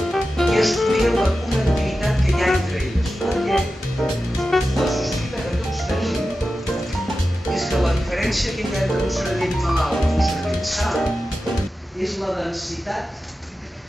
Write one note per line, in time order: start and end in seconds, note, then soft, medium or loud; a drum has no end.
0.00 0.21 F2 medium
0.00 0.12 F4 medium
0.11 0.22 G4 loud
0.11 ride soft
0.21 0.46 D2 medium
0.21 kick soft
0.21 ride medium
0.37 0.78 F4 loud
0.37 snare soft
0.47 0.72 A#1 medium
0.47 0.61 A#3 medium
0.47 0.61 D4 medium
0.47 0.62 F4 medium
0.47 0.62 G4 medium
0.47 0.62 A4 medium
0.47 kick soft
0.47 hi-hat pedal soft
0.47 ride medium
0.63 ride medium
0.73 0.98 A1 medium
0.73 1.04 A4 loud
0.73 kick soft
0.73 ride medium
0.89 snare medium
0.99 1.24 A#1 medium
0.99 1.13 A#3 medium
0.99 1.13 D4 medium
0.99 1.13 F4 medium
0.99 1.16 F4 medium
0.99 1.13 G4 medium
0.99 1.14 A#4 medium
0.99 kick soft
0.99 hi-hat pedal medium
0.99 ride medium
1.15 1.22 G4 medium
1.15 snare soft
1.15 ride soft
1.25 1.50 D#2 medium
1.25 kick soft
1.25 ride medium
1.51 1.76 C2 loud
1.51 kick soft
1.51 snare soft
1.51 hi-hat pedal medium
1.51 ride medium
1.66 2.00 A#3 medium
1.66 2.00 D4 medium
1.66 2.00 D#4 medium
1.66 2.00 F4 medium
1.66 2.01 G4 medium
1.66 kick medium
1.66 ride medium
1.77 1.85 D2 medium
1.77 kick soft
1.77 ride medium
1.85 1.93 A#1 medium
1.94 2.02 G1 medium
2.03 2.28 C2 loud
2.03 kick soft
2.03 hi-hat pedal medium
2.03 ride medium
2.18 kick medium
2.18 ride soft
2.28 2.53 D2 medium
2.28 kick soft
2.28 ride medium
2.32 2.45 F4 medium
2.37 snare soft
2.46 2.55 F#4 loud
2.46 snare soft
2.54 2.79 F#2 loud
2.54 kick soft
2.54 hi-hat pedal medium
2.54 ride medium
2.69 ride soft
2.80 3.05 A2 medium
2.80 kick soft
2.80 ride medium
2.95 kick medium
3.05 3.30 G#2 loud
3.05 kick soft
3.05 hi-hat pedal medium
3.05 ride medium
3.20 3.30 A#3 medium
3.20 3.30 D4 medium
3.20 3.30 F4 medium
3.20 3.30 G4 medium
3.20 3.31 A4 medium
3.20 ride soft
3.31 3.56 G2 medium
3.31 3.50 F4 medium
3.31 kick soft
3.31 ride medium
3.48 3.58 G4 loud
3.57 3.71 F2 loud
3.57 kick soft
3.57 hi-hat pedal medium
3.57 ride medium
3.72 muted upright bass stroke soft
3.83 4.08 C2 loud
3.83 kick soft
3.83 ride medium
3.98 4.07 C4 medium
3.98 4.07 D4 medium
3.98 4.08 D#4 medium
3.98 4.08 G4 medium
3.98 4.08 A#4 medium
4.08 4.34 A#1 loud
4.08 kick soft
4.08 hi-hat pedal medium
4.08 ride medium
4.24 ride soft
4.34 4.59 D2 loud
4.34 4.50 F4 medium
4.34 kick soft
4.34 ride medium
4.52 4.58 F#4 loud
4.60 4.85 C2 loud
4.60 kick soft
4.60 hi-hat pedal medium
4.60 ride medium
4.76 5.10 C4 medium
4.76 5.10 D4 medium
4.76 5.10 D#4 medium
4.76 5.10 F#4 medium
4.76 5.11 A4 loud
4.76 snare medium
4.76 ride medium
4.86 5.11 A#1 medium
4.86 kick soft
4.86 ride medium
5.12 5.26 A1 loud
5.12 kick soft
5.12 hi-hat pedal medium
5.12 ride medium
5.27 muted upright bass stroke soft
5.37 5.63 A#1 medium
5.37 kick soft
5.37 snare soft
5.37 ride medium
5.53 kick medium
5.53 ride soft
5.63 5.88 D2 medium
5.63 5.79 G5 medium
5.63 kick soft
5.63 hi-hat pedal soft
5.63 ride medium
5.79 6.13 F5 medium
5.79 ride soft
5.89 6.14 F2 medium
5.89 6.03 A3 medium
5.89 6.03 C#4 medium
5.89 6.03 E4 medium
5.89 6.04 G#4 medium
5.89 kick soft
5.89 ride medium
6.05 6.28 A#3 medium
6.05 6.28 D4 medium
6.05 6.28 F4 medium
6.05 6.28 A4 medium
6.15 6.29 G2 loud
6.15 6.31 D#5 medium
6.15 kick soft
6.15 hi-hat pedal medium
6.15 ride medium
6.30 6.64 D5 medium
6.30 muted upright bass stroke soft
6.30 ride soft
6.41 6.66 A#2 medium
6.41 6.55 A#3 medium
6.41 6.55 D4 medium
6.41 6.55 F4 medium
6.41 6.56 A4 medium
6.41 kick soft
6.41 ride medium
6.67 6.92 A2 medium
6.67 6.81 A#3 medium
6.67 6.81 D4 medium
6.67 6.81 F4 medium
6.67 6.81 C5 medium
6.67 kick soft
6.67 hi-hat pedal medium
6.67 ride medium
6.83 ride soft
6.93 7.18 G2 medium
6.93 7.09 A#5 loud
6.93 kick soft
6.93 ride medium
7.08 7.43 A5 medium
7.08 snare medium
7.19 7.44 F2 loud
7.19 kick soft
7.19 hi-hat pedal medium
7.19 ride medium
7.34 ride soft
7.45 7.70 D2 medium
7.45 7.59 A#3 medium
7.45 7.59 D4 medium
7.45 7.59 F4 medium
7.45 7.59 A4 medium
7.45 7.61 G5 medium
7.45 kick soft
7.45 ride medium
7.61 7.94 F5 medium
7.70 7.95 C2 loud
7.70 7.84 A#3 medium
7.70 7.85 D4 medium
7.70 7.85 F4 medium
7.70 7.85 A4 medium
7.70 kick soft
7.70 hi-hat pedal medium
7.70 ride medium
7.86 snare soft
7.86 ride soft
7.97 8.21 G1 medium
7.97 kick soft
7.97 ride medium
8.22 8.31 A1 loud
8.22 kick soft
8.22 hi-hat pedal medium
8.22 ride medium
8.31 8.38 G1 medium
8.38 8.47 F1 medium
8.38 ride soft
8.48 8.73 G1 medium
8.48 kick soft
8.48 ride medium
8.64 snare medium
8.74 8.99 C2 medium
8.74 kick soft
8.74 hi-hat pedal medium
8.74 ride medium
8.89 9.23 A#3 medium
8.89 9.23 D4 medium
8.89 9.23 F4 medium
8.89 9.23 A4 medium
8.89 9.00 C5 medium
8.89 ride soft
8.99 9.24 A#1 medium
8.99 9.15 A#4 medium
8.99 kick soft
8.99 ride medium
9.16 9.26 D5 loud
9.25 9.50 A1 loud
9.25 9.41 F5 medium
9.25 kick soft
9.25 hi-hat pedal medium
9.25 ride medium
9.41 9.51 A5 medium
9.41 ride soft
9.50 9.75 C2 medium
9.50 9.67 A#5 medium
9.50 kick soft
9.50 ride medium
9.69 9.74 D6 loud
9.76 10.01 D2 medium
9.76 kick soft
9.76 hi-hat pedal medium
9.76 ride medium
9.91 10.26 A#3 medium
9.91 10.26 D4 medium
9.91 10.26 D#4 medium
9.91 10.26 G4 medium
9.91 snare soft
9.91 ride soft
10.02 10.27 D#2 medium
10.02 kick soft
10.02 ride medium
10.18 10.42 G5 loud
10.18 kick medium
10.28 10.53 F2 loud
10.28 kick soft
10.28 hi-hat pedal medium
10.28 ride medium
10.43 10.78 D#5 medium
10.43 ride soft
10.54 10.68 G2 medium
10.54 kick soft
10.54 ride medium
10.69 muted upright bass stroke soft
10.80 10.94 D#2 loud
10.80 11.05 F5 medium
10.80 kick soft
10.80 hi-hat pedal medium
10.80 ride medium
10.94 11.04 A#3 medium
10.94 11.04 D4 medium
10.94 11.04 D#4 medium
10.94 11.04 G4 loud
10.94 muted upright bass stroke soft
10.94 ride medium
11.05 11.30 A#2 medium
11.05 11.30 G5 medium
11.05 kick soft
11.05 ride medium
11.31 11.56 A2 loud
11.31 kick soft
11.31 hi-hat pedal medium
11.31 ride medium
11.46 11.56 A#3 medium
11.46 11.56 D4 medium
11.46 11.56 F4 medium
11.46 11.56 G4 medium
11.46 snare medium
11.46 ride soft
11.57 11.68 G2 medium
11.57 kick soft
11.57 ride medium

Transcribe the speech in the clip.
i estudien la connectivitat que hi ha entre elles, perquè la sospita que tots tenim és que la diferència que hi ha entre un cervell malalt i un cervell sa és la densitat